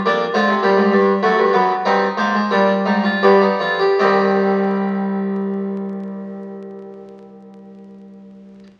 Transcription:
<<
  \new Staff \with { instrumentName = "Harpsichord" } { \time 3/4 \key c \minor \tempo 4 = 75 << { d''8 c''2~ c''8 | ees''8 c''4. d''4 | <ees g ees''>2.~ | <ees g ees''>2. | } \\ { d'8 f'8 g'4 fis'4 | ees'4 d'8 ees'16 f'16 g'16 ees'16 f'16 g'16 | g'2.~ | g'2. | } >> }
  \new Staff \with { instrumentName = "Harpsichord" } { \clef bass \time 3/4 \key c \minor << { bes8 aes8 g4 a8 b8 | c'8 bes16 aes16 g4 b4 | c'2.~ | c'2. | } \\ { f,8 d16 c16 bes,16 aes,16 g,8 fis,16 g,16 fis,8 | g,8 aes,8 bes,8 aes,8 g,8 f,8 | c,2.~ | c,2. | } >> }
>>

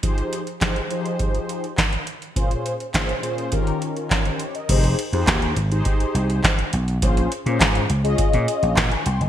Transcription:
<<
  \new Staff \with { instrumentName = "Analog polysynth" } { \time 4/4 \key f \minor \tempo 4 = 103 << { r1 | r2 r8. <f' bes'>8 <g' c''>16 <g' des''>16 <bes' ees''>16~ | <bes' ees''>16 r2. r8. | r2. r16 <aes'' des'''>16 <g'' c'''>16 <ees'' aes''>16 | } \\ { <f ees' g' aes' c''>8. r16 <f ees' g' aes' c''>16 r16 <f ees' g' aes' c''>4~ <f ees' g' aes' c''>16 r4 r16 | <bes, des' f' aes' c''>8. r16 <bes, des' f' aes' c''>16 r16 <bes, des' f' aes' c''>8 <ees des' f' g' bes'>4. r8 | <ees' g' aes' c''>8 r16 <ees' g' aes' c''>8. r16 <ees' g' aes' c''>4~ <ees' g' aes' c''>16 r4 | <des' f' aes' c''>8 r16 <des' f' aes' c''>8. r16 <des' f' aes' ees''>4~ <des' f' aes' ees''>16 r4 | } >> }
  \new Staff \with { instrumentName = "Slap bass" } { \clef bass \time 4/4 \key f \minor r1 | r1 | f,,8 r16 f,16 ees,8 aes,,8 r8 c,8 r8 b,,8 | bes,,8 r16 bes,16 aes,8 des,8 r16 bes,16 r16 bes,,16 bes,16 r16 c,16 ges,,16 | }
  \new DrumStaff \with { instrumentName = "Drums" } \drummode { \time 4/4 <hh bd>16 hh16 hh16 hh16 <hc hh bd sn>16 hh16 hh16 hh16 <hh bd>16 hh16 hh16 hh16 <hc hh bd sn>16 hh16 hh16 hh16 | <hh bd>16 hh16 hh16 hh16 <hc hh bd sn>16 hh16 hh16 hh16 <hh bd>16 hh16 hh16 hh16 <hc hh bd sn>16 hh16 hh16 hh16 | <cymc hh bd>16 hh16 hh16 hh16 <hc hh bd sn>16 hh16 hh16 hh16 <hh bd>16 hh16 hh16 hh16 <hc hh bd sn>16 hh16 hh16 hh16 | <hh bd>16 hh16 hh16 hh16 <hc hh bd sn>16 hh16 hh16 hh16 <hh bd>16 hh16 hh16 hh16 <hc hh bd sn>16 hh16 hh16 hh16 | }
>>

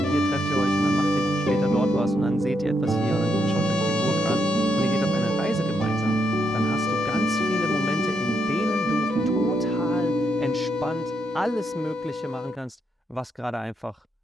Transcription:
<<
  \new Staff \with { instrumentName = "Violin" } { \time 6/8 \key b \minor \tempo 4. = 39 d''4. b'8 r4 | cis''2. | d''2. | b'2. | }
  \new Staff \with { instrumentName = "Felt piano" } { \clef bass \time 6/8 \key b \minor g,16 d16 g16 d16 b'16 d16 g16 a16 g16 d16 b'16 d16 | a,16 e16 g16 e16 a'16 e16 g16 a16 g16 e16 a'16 e16 | a,16 a16 fis16 a16 b'16 a16 fis16 g16 fis16 a16 b'16 a16 | <b,, b, fis d' a' d''>2. | }
>>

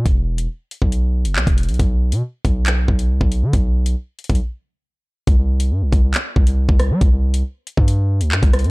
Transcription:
<<
  \new Staff \with { instrumentName = "808-style bass" } { \clef bass \time 4/4 \key c \lydian \tempo 4 = 138 e,,4 r8. b,,4 fis,,16 b,,16 e,,8 b,,16 | b,,8. b,16 r8 b,,4 b,,8 c,16 b,,8 d16 | b,,4 r8. b,,16 r2 | c,4 g,16 c,16 c,8 r8 c,8. c,8 g16 |
c,4 r8. g,4 d,16 g,16 c,8 g,16 | }
  \new DrumStaff \with { instrumentName = "Drums" } \drummode { \time 4/4 <hh bd>8. hh16 r8 hh16 bd16 hh8. hh16 hc16 <hh bd>16 hh32 hh32 hh32 hh32 | <hh bd>8. hh16 r8 <hh bd>8 <hc hh>8 bd16 hh16 r16 bd16 hh8 | <hh bd>8. hh16 r8 hh32 hh32 <hh bd>32 hh32 r4 r4 | <hh bd>8. hh16 r8 <hh bd>8 <hc hh>8 bd16 hh16 r16 bd16 <hh ss>8 |
<hh bd>8. hh16 r8 hh16 bd16 hh8. hh16 hc16 <hh bd>16 <hh ss>32 hh32 hh16 | }
>>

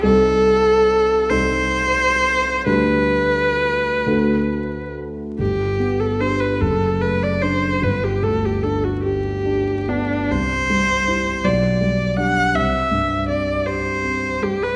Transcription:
<<
  \new Staff \with { instrumentName = "Viola" } { \time 6/8 \key g \major \tempo 4. = 49 a'4. c''4. | b'2~ b'8 r8 | g'8. a'16 c''16 b'16 a'8 b'16 d''16 c''8 | b'16 g'16 a'16 g'16 a'16 fis'16 g'4 d'8 |
c''4. d''4 fis''8 | e''4 d''8 c''4 g'16 b'16 | }
  \new Staff \with { instrumentName = "Grand piano" } { \time 6/8 \key g \major <c, g ees' a'>4. <c, g ees' a'>4. | <d, g d' g'>4. <d, a d' fis'>4. | g,,8 b8 <d' g'>8 fis,,8 a8 d'8 | g,,8 d,8 d'8 g'8 d'8 b8 |
c,8 g8 <e' g'>8 b,,8 g8 <d' g'>8 | c,8 g,8 c'8 g'8 c'8 g8 | }
>>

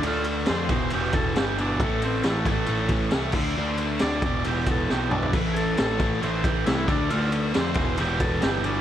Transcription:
<<
  \new Staff \with { instrumentName = "Transistor combo organ" } { \time 4/4 \key a \minor \tempo 4 = 136 <a f'>8 r8 c''4 g'8 a'8 g'8 d'8 | a8 c'8 a8 <gis a>4 r4. | r4 d''4 g'8 a'8 g'8 d'8 | r8 <gis' a'>4. c''8 g'8 e'8 d'8 |
<a f'>8 r8 c''4 g'8 a'8 g'8 d'8 | }
  \new Staff \with { instrumentName = "Overdriven electric guitar" } { \clef bass \time 4/4 \key a \minor <d a d'>4 <d a d'>8 <e, b, e>8 <e, b, e>4 <e, b, e>8 <e, b, e>8 | <a, e a>4 <a, e a>8 <a, e a>8 <a, e a>4 <a, e a>8 <d a d'>8 | <d a d'>4 <d a d'>8 <e, b, e>8 <e, b, e>4 <e, b, e>8 <e, b, e>8 | <a, e a>4 <a, e a>8 <a, e a>8 <a, e a>4 <a, e a>8 <d a d'>8 |
<d a d'>4 <d a d'>8 <e, b, e>8 <e, b, e>4 <e, b, e>8 <e, b, e>8 | }
  \new Staff \with { instrumentName = "Picked electric bass" } { \clef bass \time 4/4 \key a \minor d,4 f,8 e,,8 e,,4 g,,4 | a,,4 a,,4 a,,4 c,8 d,8 | d,4 d,8 e,,8 e,,4 b,,4 | a,,4 a,,4 a,,4 c,8 d,8 |
d,4 f,8 e,,8 e,,4 g,,4 | }
  \new DrumStaff \with { instrumentName = "Drums" } \drummode { \time 4/4 cymr8 cymr8 <cymr sn>8 <bd cymr>8 cymr8 <bd cymr>8 <cymr sn>8 cymr8 | <bd cymr>8 cymr8 <cymr sn>8 <bd cymr>8 cymr8 <bd cymr>8 <cymr sn>8 <cymc bd>8 | r8 cymr8 <cymr sn>8 <bd cymr>8 cymr8 <bd cymr>8 sn8 toml16 tomfh16 | <cymc bd>8 cymr8 <cymr sn>8 <bd cymr>8 cymr8 <bd cymr>8 <cymr sn>8 <bd cymr>8 |
cymr8 cymr8 <cymr sn>8 <bd cymr>8 cymr8 <bd cymr>8 <cymr sn>8 cymr8 | }
>>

